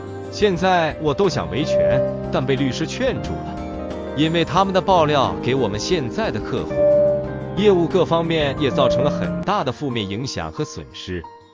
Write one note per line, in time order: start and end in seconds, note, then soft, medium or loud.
0.00 1.31 G2 soft
0.00 1.60 G3 soft
0.00 1.32 D4 soft
0.00 2.23 G4 soft
0.00 1.33 B4 medium
0.00 1.33 D5 medium
1.31 3.20 C2 soft
1.31 4.05 C5 medium
1.61 3.46 G3 soft
1.61 2.16 D5 medium
1.94 2.54 C4 soft
1.94 3.78 D#5 medium
2.25 2.83 G4 soft
2.55 3.78 C4 soft
2.85 4.06 G4 soft
3.15 4.97 D#2 soft
3.15 4.19 F5 medium
3.47 4.98 G3 soft
3.79 4.35 C4 soft
3.79 7.69 D#5 medium
4.06 4.64 G4 soft
4.06 5.54 C5 medium
4.36 5.54 C4 soft
4.65 4.98 G4 soft
4.95 6.71 G#1 medium
4.95 7.55 G#4 medium
5.26 6.96 G#3 soft
5.26 5.76 A#4 medium
5.55 6.13 C4 soft
5.55 7.26 C5 medium
5.85 6.40 D#4 soft
6.14 7.26 C4 soft
6.41 7.56 D#4 soft
6.69 8.44 C2 medium
6.69 7.67 D5 medium
6.98 9.43 G#3 soft
7.27 7.85 C4 soft
7.27 8.41 C5 medium
7.56 8.14 D#4 soft
7.56 9.43 G#4 medium
7.86 8.99 C4 soft
8.15 9.43 D#4 soft
8.42 9.43 G#1 medium
8.42 9.43 C5 medium
8.70 9.43 F3 medium
8.70 9.19 D5 medium
9.00 9.43 C4 soft
9.00 9.43 D#5 medium
9.28 9.43 F4 soft